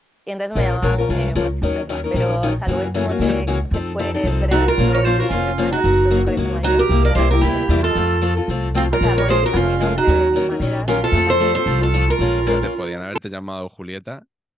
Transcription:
0.55 upright bass A#1, steel-string acoustic guitar F3 G#3 C#4 F4 A#4
0.82 upright bass A#1, steel-string acoustic guitar F3 G#3 C#4 F4 A#4
0.98 steel-string acoustic guitar C#4 F4 A#4
1.09 upright bass C2, steel-string acoustic guitar F3 G#3 C#4 F4 A#4
1.35 upright bass C#2, steel-string acoustic guitar F3 G#3 C#4 F4 A#4
1.62 upright bass D#2, steel-string acoustic guitar D#3 F#3 C#4 D#4 A#4
1.89 steel-string acoustic guitar D#3 F#3 C#4 D#4 A#4
2.04 steel-string acoustic guitar C#4 D#4 A#4
2.14 upright bass A#1, steel-string acoustic guitar D#3 F#3 C#4 D#4 A#4
2.43 steel-string acoustic guitar D#3 F#3 C#4 D#4 A#4
2.67 upright bass F#2, steel-string acoustic guitar C#3 E3 A#3 C#4 F#4
2.94 steel-string acoustic guitar C#3 E3 A#3 C#4 F#4
3.09 steel-string acoustic guitar A#3 C#4 F#4
3.19 upright bass C#2, steel-string acoustic guitar C#3 E3 A#3 C#4 F#4
3.47 steel-string acoustic guitar C#3 E3 A#3 C#4 F#4
3.71 upright bass F2, steel-string acoustic guitar F3 C4 D#4 A4
3.99 steel-string acoustic guitar F3 C4 D#4 A4
4.14 steel-string acoustic guitar C4 D#4 A4
4.24 upright bass C2, steel-string acoustic guitar F3 C4 D#4 A4
4.51 steel-string acoustic guitar F3 C4 D#4 F#4 A4, clarinet D#4
4.67 clarinet F4, steel-string acoustic guitar A#4
4.78 upright bass A#1, steel-string acoustic guitar F3 A#3 C#4 F4 C5
4.93 clarinet A#4, steel-string acoustic guitar C#5
5.03 steel-string acoustic guitar F3 A#3 C#4 C5, clarinet F4
5.07 steel-string acoustic guitar F4 C5
5.18 clarinet F#4, steel-string acoustic guitar A#4 C5
5.23 steel-string acoustic guitar C#4 F4
5.28 upright bass F1, steel-string acoustic guitar F3 A#3 F4, clarinet C#4
5.33 steel-string acoustic guitar C#4 F4 C5
5.58 steel-string acoustic guitar F3 A#3 C#4 F4 C5
5.72 clarinet D#4, steel-string acoustic guitar F#4
5.84 upright bass F#1, steel-string acoustic guitar F#3 A#3 D#4 F#4
6.10 steel-string acoustic guitar F#3 A#3 D#4 F#4
6.26 steel-string acoustic guitar A#3 D#4 F#4
6.37 upright bass C#2, steel-string acoustic guitar F#3 A#3 D#4 F#4
6.63 steel-string acoustic guitar F#3 A#3 D#4 F#4, clarinet D#4
6.79 clarinet G4, steel-string acoustic guitar A#4
6.89 upright bass C2, steel-string acoustic guitar C3 G3 A#3 E4 G4
7.05 clarinet A#4, steel-string acoustic guitar D5
7.15 upright bass C2, steel-string acoustic guitar C3 G3 A#3 E4 G4 C5, clarinet G4
7.30 steel-string acoustic guitar E4 G4 A#4, clarinet G4
7.35 steel-string acoustic guitar A#3
7.41 upright bass D2, steel-string acoustic guitar C3 G3 A#3 E4 G4, clarinet E4
7.69 upright bass E2, steel-string acoustic guitar C3 G3 A#3 E4 G4
7.83 clarinet F4, steel-string acoustic guitar A4
7.95 upright bass F2, steel-string acoustic guitar F3 A3 C4 F4 A4
8.22 steel-string acoustic guitar F3 A3 C4 F4 A4
8.37 steel-string acoustic guitar C4 F4 A4
8.48 upright bass C2, steel-string acoustic guitar F3 A3 C4 F4 A4
8.74 steel-string acoustic guitar F3 A3 C4 F4 A4, clarinet C4
8.92 clarinet F4, steel-string acoustic guitar A#4
9.01 upright bass A#1, steel-string acoustic guitar F3 G#3 C#4 F4 A#4
9.18 clarinet A#4, steel-string acoustic guitar C#5
9.29 steel-string acoustic guitar F3 G#3 C#4 F4 A#4 C5, clarinet G#4
9.44 steel-string acoustic guitar C#4 F4 A#4, clarinet F#4
9.54 upright bass F1, steel-string acoustic guitar F3 G#3 C#4 F4 A#4, clarinet C#4
9.81 steel-string acoustic guitar F3 G#3 C#4 F4 A#4
9.98 clarinet D#4, steel-string acoustic guitar F#4
10.07 upright bass D#2, steel-string acoustic guitar D#3 F#3 C#4 D#4 A#4
10.36 steel-string acoustic guitar D#3 F#3 C#4 D#4 A#4
10.50 steel-string acoustic guitar C#4 D#4 A#4
10.60 upright bass A#1, steel-string acoustic guitar D#3 F#3 C#4 D#4 A#4
10.88 steel-string acoustic guitar D#3 F#3 C#4 D#4 F4 A#4, clarinet C#4
11.03 clarinet F4, steel-string acoustic guitar A4
11.12 upright bass F2, steel-string acoustic guitar F3 A3 C4 F4 A4
11.29 clarinet A4, steel-string acoustic guitar C5
11.40 steel-string acoustic guitar F3 A3 C4 F4 A4
11.54 steel-string acoustic guitar C4 F4 A4 C5, clarinet A4
11.66 upright bass C2, steel-string acoustic guitar F3 A3 C4 F4 A4
11.81 clarinet F4, steel-string acoustic guitar A4
11.93 steel-string acoustic guitar F3 A3 C4 F4 A4
12.08 clarinet F4, steel-string acoustic guitar A#4
12.19 upright bass A#1, steel-string acoustic guitar F3 G#3 C#4 F4 A#4
12.47 steel-string acoustic guitar F3 G#3 C#4 F4 A#4
12.62 steel-string acoustic guitar C#4 F4
13.14 clarinet F4

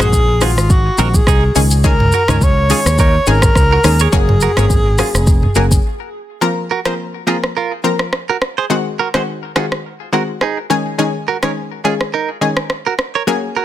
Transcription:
Already playing: alto saxophone G#4
0.00 fingered electric bass A#1, synth pluck D#3 G#3 C4 F#4, clean electric guitar G#4 C5, cross-stick, mid tom, shaker
0.13 kick, shaker
0.41 synth pluck D#3 G#3 C4 F#4, alto saxophone F4, clean electric guitar F4 G#4, cross-stick, open hi-hat, shaker
0.57 fingered electric bass G#1, cross-stick, shaker
0.70 alto saxophone F#4, kick, shaker
0.98 fingered electric bass A#1, synth pluck D#3 G#3 C4 F#4, clean electric guitar F#4 A#4, shaker
1.14 alto saxophone G#4, kick, shaker
1.27 fingered electric bass C2, clean electric guitar D#4 G#4, kick, cross-stick, shaker
1.55 fingered electric bass C#2, synth pluck D#3 G#3 C#4 G#4, open hi-hat, shaker
1.71 shaker
1.84 synth pluck D#3 G#3 C#4 G#4, alto saxophone A#4, kick, shaker
2.00 mid tom
2.12 clean electric guitar F#4 A#4, shaker
2.28 fingered electric bass C#2, synth pluck D#3 G#3 C#4 G#4, clean electric guitar A#4 C#5, cross-stick, mid tom, shaker
2.41 alto saxophone C#5, kick, shaker
2.70 synth pluck D#3 G#3 C#4 G#4, clean electric guitar F4 G#4, open hi-hat, shaker
2.86 fingered electric bass D#2, cross-stick, shaker
2.98 clean electric guitar D#4 A#4, alto saxophone C#5, kick, shaker
3.27 fingered electric bass G#1, synth pluck D#3 G#3 C#4 G#4, alto saxophone A#4, shaker
3.42 kick, cross-stick, shaker
3.55 fingered electric bass C#2, kick, cross-stick, shaker
3.72 clean electric guitar F#4 A#4
3.84 fingered electric bass D#2, synth pluck D#3 G#3 C#4 G#4, cross-stick, open hi-hat, shaker
3.99 alto saxophone G#4, clean electric guitar A#4 C#5, shaker
4.12 fingered electric bass F#1, synth pluck F#3 A#3 C#4 G#4, kick, shaker
4.29 mid tom
4.41 clean electric guitar F#4 A#4, shaker
4.57 fingered electric bass G#1, synth pluck F#3 A#3 C#4 G#4, clean electric guitar A#4 C#5, cross-stick, mid tom, shaker
4.70 kick, shaker
4.99 synth pluck F#3 A#3 C#4 G#4, clean electric guitar F4 G#4, cross-stick, open hi-hat, shaker
5.14 fingered electric bass F1, cross-stick, shaker
5.27 kick, shaker
5.43 mid tom
5.55 fingered electric bass F#1, synth pluck F#3 A#3 C#4 G#4, clean electric guitar F#4 A#4, shaker
5.71 kick, shaker
6.41 synth pluck F3 A#3 C4 A#4
6.71 clean electric guitar F#4 A#4
6.85 synth pluck F3 A#3 C4 A#4, clean electric guitar G#4 C5, cross-stick
7.27 synth pluck F3 A#3 C4 A#4, clean electric guitar F4 G#4
7.44 cross-stick
7.57 clean electric guitar F4 A#4
7.84 synth pluck F3 A#3 C4 A#4
7.99 cross-stick
8.13 cross-stick
8.29 clean electric guitar F#4 A#4
8.42 cross-stick
8.58 clean electric guitar G#4 C5
8.70 synth pluck D#3 G#3 C4 F#4
8.99 clean electric guitar F#4 A#4
9.14 synth pluck D#3 G#3 C4 F#4, clean electric guitar G#4 C5, cross-stick
9.56 synth pluck D#3 G#3 C4 F#4, clean electric guitar F4 G#4, cross-stick
9.72 cross-stick
10.13 synth pluck D#3 G#3 C4 F#4, clean electric guitar F#4 A#4
10.41 clean electric guitar D#4 G#4, cross-stick
10.70 synth pluck D#3 G#3 C#4 G#4
10.98 synth pluck D#3 G#3 C#4 G#4
11.28 clean electric guitar F#4 A#4
11.43 synth pluck D#3 G#3 C#4 G#4, clean electric guitar A#4 C#5, cross-stick
11.84 synth pluck D#3 G#3 C#4 G#4, clean electric guitar F4 G#4
12.01 cross-stick
12.14 clean electric guitar D#4 A#4
12.41 synth pluck D#3 G#3 C#4 G#4
12.57 cross-stick
12.70 cross-stick
12.86 clean electric guitar F#4 A#4
12.99 cross-stick
13.15 clean electric guitar A#4 C#5
13.27 synth pluck F#3 A#3 C#4 G#4
13.56 clean electric guitar F#4 A#4

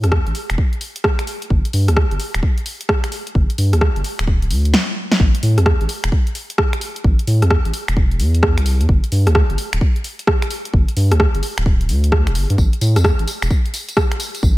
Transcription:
0.04 sub bass E2, cross-stick, closed hi-hat
0.12 kick, cross-stick
0.27 sub bass A1, closed hi-hat
0.35 open hi-hat
0.50 sub bass E1, finger snap, closed hi-hat
0.58 kick
0.73 closed hi-hat
0.81 open hi-hat
0.96 closed hi-hat
1.04 kick, cross-stick
1.19 finger snap, closed hi-hat
1.27 open hi-hat
1.42 closed hi-hat
1.50 sub bass G1, kick
1.65 closed hi-hat
1.73 sub bass G2, open hi-hat
1.88 sub bass D2, cross-stick, closed hi-hat
1.97 kick, cross-stick
2.11 sub bass G1, closed hi-hat
2.20 open hi-hat
2.34 sub bass D1, finger snap, closed hi-hat
2.43 kick
2.58 closed hi-hat
2.66 open hi-hat
2.81 closed hi-hat
2.89 kick, cross-stick
3.04 finger snap, closed hi-hat
3.12 open hi-hat
3.27 closed hi-hat
3.35 sub bass G1, kick
3.50 closed hi-hat
3.58 sub bass G2, open hi-hat
3.73 sub bass D2, cross-stick, closed hi-hat
3.81 kick, cross-stick
3.96 sub bass G1, closed hi-hat
4.04 open hi-hat
4.19 sub bass D1, finger snap, closed hi-hat
4.27 kick
4.42 closed hi-hat
4.50 sub bass D2, open hi-hat
4.65 closed hi-hat
4.74 snare
5.12 snare
5.20 sub bass A1, kick
5.35 closed hi-hat
5.43 sub bass A2, open hi-hat
5.58 sub bass E2, cross-stick, closed hi-hat
5.66 kick, cross-stick
5.81 sub bass A1, closed hi-hat
5.89 open hi-hat
6.04 sub bass E1, finger snap, closed hi-hat
6.12 kick
6.27 closed hi-hat
6.35 open hi-hat
6.50 closed hi-hat
6.58 kick, cross-stick
6.73 finger snap, closed hi-hat
6.81 open hi-hat
6.96 closed hi-hat
7.04 sub bass A1, kick
7.19 closed hi-hat
7.27 sub bass A2, open hi-hat
7.42 sub bass E2, cross-stick, closed hi-hat
7.50 kick, cross-stick
7.65 sub bass A1, closed hi-hat
7.74 open hi-hat
7.88 sub bass E1, finger snap, closed hi-hat
7.97 kick
8.11 closed hi-hat
8.20 sub bass E2, open hi-hat
8.35 closed hi-hat
8.43 kick, cross-stick
8.58 sub bass C2, finger snap, closed hi-hat
8.66 open hi-hat
8.81 sub bass E2, closed hi-hat
8.89 sub bass G1, kick
9.04 closed hi-hat
9.12 sub bass G2, open hi-hat
9.27 sub bass D2, cross-stick, closed hi-hat
9.35 kick, cross-stick
9.50 sub bass G1, closed hi-hat
9.58 open hi-hat
9.73 sub bass D1, finger snap, closed hi-hat
9.81 kick
9.96 closed hi-hat
10.04 open hi-hat
10.19 closed hi-hat
10.27 kick, cross-stick
10.42 finger snap, closed hi-hat
10.51 open hi-hat
10.65 closed hi-hat
10.73 sub bass G1, kick
10.88 closed hi-hat
10.96 sub bass G2, open hi-hat
11.11 sub bass D2, cross-stick, closed hi-hat
11.20 kick, cross-stick
11.34 sub bass G1, closed hi-hat
11.43 open hi-hat
11.58 sub bass D1, finger snap, closed hi-hat
11.66 kick
11.81 closed hi-hat
11.89 sub bass D2, open hi-hat
12.04 closed hi-hat
12.12 kick, cross-stick
12.27 sub bass D1, finger snap, closed hi-hat
12.35 sub bass G1, open hi-hat
12.50 sub bass G2, closed hi-hat
12.58 sub bass A1, kick, tambourine
12.73 closed hi-hat
12.81 sub bass A2, open hi-hat, tambourine
12.96 sub bass E2, cross-stick, closed hi-hat, tambourine
13.04 kick, cross-stick, tambourine
13.19 sub bass A1, closed hi-hat
13.28 open hi-hat, tambourine
13.42 sub bass E1, finger snap, closed hi-hat, tambourine
13.51 kick, tambourine
13.66 closed hi-hat
13.74 open hi-hat, tambourine
13.89 closed hi-hat, tambourine
13.97 kick, cross-stick, tambourine
14.12 finger snap, closed hi-hat
14.20 open hi-hat, tambourine
14.35 closed hi-hat, tambourine
14.43 sub bass A1, kick, tambourine

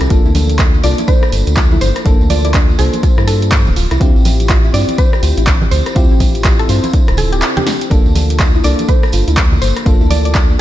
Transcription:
Already playing: synth pluck G4
0.01 analog synth bass C2, cross-stick, closed hi-hat, tambourine
0.09 analog synth bass G1, fm electric piano A#3 D4 F4 A4, synth arpeggio sound F4, kick, closed hi-hat, tambourine
0.25 analog synth bass D2, synth arpeggio sound E4, tambourine
0.35 synth arpeggio sound D4, open hi-hat, tambourine, high conga
0.50 closed hi-hat, tambourine
0.59 kick, clap, closed hi-hat, tambourine
0.74 tambourine
0.83 analog synth bass C2, fm electric piano A#3 D4 F4 A4, synth arpeggio sound F4, synth pluck D5, open hi-hat, tambourine
0.98 synth arpeggio sound E4, closed hi-hat, tambourine, high conga
1.07 synth arpeggio sound D4, synth pluck C5, kick, closed hi-hat, tambourine
1.22 cross-stick, tambourine
1.32 analog synth bass G1, open hi-hat, tambourine
1.47 analog synth bass D2, closed hi-hat, tambourine
1.57 synth arpeggio sound F4, kick, clap, closed hi-hat, tambourine
1.71 synth arpeggio sound E4, tambourine, high conga, low conga
1.81 analog synth bass G1, synth arpeggio sound D4, synth pluck C5, open hi-hat, tambourine
1.96 cross-stick, closed hi-hat, tambourine
2.05 analog synth bass G1, fm electric piano A#3 D4 F4 A4, kick, closed hi-hat, tambourine
2.20 analog synth bass D2, tambourine
2.30 synth arpeggio sound F4, synth pluck D5, open hi-hat, tambourine, high conga
2.45 synth arpeggio sound E4, synth pluck D5, closed hi-hat, tambourine
2.54 synth arpeggio sound D4, kick, clap, closed hi-hat, tambourine
2.69 tambourine
2.78 analog synth bass C2, fm electric piano A#3 D4 F4 C5, synth pluck A4, open hi-hat, tambourine
2.93 closed hi-hat, tambourine, high conga
3.03 synth arpeggio sound F4, kick, closed hi-hat, tambourine
3.18 analog synth bass G2, synth arpeggio sound E4, cross-stick, tambourine
3.27 synth arpeggio sound D4, synth pluck A4, open hi-hat, tambourine
3.42 closed hi-hat, tambourine
3.52 kick, clap, closed hi-hat, tambourine
3.66 analog synth bass D1, tambourine, high conga, low conga
3.76 analog synth bass D1, synth arpeggio sound F4, open hi-hat, tambourine
3.91 analog synth bass C2, synth arpeggio sound E4, cross-stick, closed hi-hat, tambourine
4.00 analog synth bass D2, fm electric piano C4 E4 F4 G4, synth arpeggio sound D4, kick, closed hi-hat, tambourine
4.15 analog synth bass A1, tambourine
4.25 open hi-hat, tambourine, high conga
4.40 closed hi-hat, tambourine
4.49 synth arpeggio sound F4, kick, clap, closed hi-hat
4.64 synth arpeggio sound E4, tambourine
4.73 analog synth bass G2, fm electric piano C4 E4 F4 G4, synth arpeggio sound D4, synth pluck D5, open hi-hat, tambourine
4.89 closed hi-hat, tambourine, high conga
4.98 synth pluck C5, kick, closed hi-hat, tambourine
5.13 cross-stick, tambourine
5.23 analog synth bass D2, synth arpeggio sound F4, open hi-hat, tambourine
5.37 analog synth bass A1, synth arpeggio sound E4, closed hi-hat, tambourine
5.47 synth arpeggio sound D4, kick, clap, closed hi-hat, tambourine
5.61 tambourine, high conga, low conga
5.71 analog synth bass D2, synth pluck C5, open hi-hat, tambourine
5.86 cross-stick, closed hi-hat, tambourine
5.95 analog synth bass D2, fm electric piano C4 E4 F4 G4, synth arpeggio sound F4, kick, closed hi-hat, tambourine
6.11 analog synth bass A1, synth arpeggio sound E4, tambourine
6.20 synth arpeggio sound D4, kick, open hi-hat, tambourine, high conga
6.35 closed hi-hat, tambourine
6.44 kick, clap, closed hi-hat, tambourine
6.59 synth pluck A4, closed hi-hat, tambourine
6.68 analog synth bass G2, fm electric piano C4 E4 F4 C5, synth arpeggio sound F4, open hi-hat, tambourine
6.84 synth arpeggio sound E4, closed hi-hat, tambourine, high conga
6.93 synth arpeggio sound D4, kick, closed hi-hat, tambourine
7.08 analog synth bass D1, cross-stick, closed hi-hat, tambourine
7.17 synth pluck A4, synth arpeggio sound A4, open hi-hat, tambourine, low conga
7.32 synth pluck G4, closed hi-hat, tambourine
7.42 synth arpeggio sound D5, clap, closed hi-hat, tambourine
7.57 synth arpeggio sound D4, synth pluck G4, closed hi-hat, tambourine, high conga, low conga
7.67 synth arpeggio sound D4, snare, open hi-hat, tambourine
7.81 closed hi-hat, tambourine
7.90 analog synth bass G1, fm electric piano A#3 D4 F4 A4, synth arpeggio sound D4, kick, closed hi-hat, tambourine
8.06 analog synth bass D2, tambourine
8.15 open hi-hat, tambourine, high conga
8.30 closed hi-hat, tambourine
8.40 synth arpeggio sound F4, kick, clap, closed hi-hat, tambourine
8.55 synth arpeggio sound E4, tambourine
8.63 analog synth bass C2, fm electric piano A#3 D4 F4 A4, synth arpeggio sound D4, synth pluck D5, open hi-hat, tambourine
8.79 closed hi-hat, tambourine, high conga
8.89 synth pluck C5, kick, closed hi-hat, tambourine
9.03 cross-stick, tambourine
9.12 analog synth bass G1, synth arpeggio sound F4, open hi-hat, tambourine
9.28 analog synth bass D2, synth arpeggio sound E4, closed hi-hat, tambourine
9.37 synth arpeggio sound D4, kick, clap, closed hi-hat, tambourine
9.52 tambourine, high conga, low conga
9.62 analog synth bass G1, synth pluck C5, open hi-hat, tambourine
9.77 cross-stick, closed hi-hat, tambourine
9.85 analog synth bass G1, fm electric piano A#3 D4 F4 A4, synth arpeggio sound F4, kick, closed hi-hat, tambourine
10.01 analog synth bass D2, synth arpeggio sound E4, tambourine
10.10 synth arpeggio sound D4, synth pluck D5, open hi-hat, tambourine, high conga
10.25 synth pluck D5, closed hi-hat, tambourine
10.35 kick, clap, closed hi-hat, tambourine
10.50 tambourine

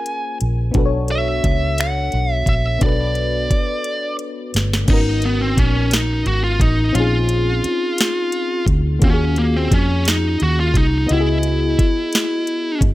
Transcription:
Already playing: fm electric piano A#3 C#4 F4 G#4 A#4, lead electric guitar G#5
0.06 closed hi-hat
0.41 fingered electric bass A#1, closed hi-hat
0.71 fingered electric bass B1, fm electric piano B3 D4 F#4, kick, closed hi-hat
0.77 fm electric piano A4 B4
0.85 fm electric piano C#5
1.08 lead electric guitar E5, closed hi-hat
1.44 fingered electric bass C#2, kick, closed hi-hat
1.78 lead electric guitar F#5, finger snap, closed hi-hat
2.12 fingered electric bass B1, closed hi-hat
2.32 lead electric guitar E5
2.46 fingered electric bass A#1, lead electric guitar E5, kick, closed hi-hat
2.79 fingered electric bass B1, fm electric piano B3 D4 F#4, kick, closed hi-hat
2.83 fm electric piano A4 B4, lead electric guitar D5
3.15 closed hi-hat
3.51 muted fingered electric bass stroke, kick, closed hi-hat
3.84 closed hi-hat
4.19 closed hi-hat
4.54 fingered electric bass G1, snare, closed hi-hat
4.73 snare
4.86 fingered electric bass G#1, fm electric piano A#3 C#4 D#4, kick, closed hi-hat, crash
4.90 fm electric piano B3 F#4 A#4, lead electric guitar D#4
5.22 lead electric guitar B3, closed hi-hat
5.42 lead electric guitar C4
5.57 fingered electric bass A#1, lead electric guitar C#4, kick, closed hi-hat
5.91 lead electric guitar D#4, snare, closed hi-hat
6.26 fingered electric bass G#1, lead electric guitar F#4, closed hi-hat
6.44 lead electric guitar F4
6.60 fingered electric bass A1, lead electric guitar D#4, kick, closed hi-hat
6.93 fingered electric bass A#1, fm electric piano C4 C#4 D#4, lead electric guitar F4, closed hi-hat
6.98 fm electric piano F4 G#4
7.29 closed hi-hat
7.64 muted fingered electric bass stroke, closed hi-hat
7.98 snare, closed hi-hat
8.32 closed hi-hat
8.66 fingered electric bass D2, kick, closed hi-hat
8.99 fingered electric bass D#2, fm electric piano A#3 C#4 F4, kick, closed hi-hat
9.04 lead electric guitar C#4, fm electric piano F#4 G4
9.13 fm electric piano G#4
9.36 lead electric guitar A#3, closed hi-hat
9.56 lead electric guitar C4
9.71 fingered electric bass F2, lead electric guitar C#4, kick, closed hi-hat
10.05 lead electric guitar D#4, snare, closed hi-hat
10.40 fingered electric bass D#2, lead electric guitar F#4, closed hi-hat
10.60 lead electric guitar F4
10.74 fingered electric bass C2, lead electric guitar D#4, kick, closed hi-hat
11.07 fm electric piano B3 E4 D#5, closed hi-hat
11.11 fingered electric bass C#2, lead electric guitar E4, fm electric piano F#4 G4
11.20 fm electric piano G#4
11.43 closed hi-hat
11.79 kick, closed hi-hat
12.13 snare, closed hi-hat
12.47 closed hi-hat
12.81 fingered electric bass G1, kick, closed hi-hat

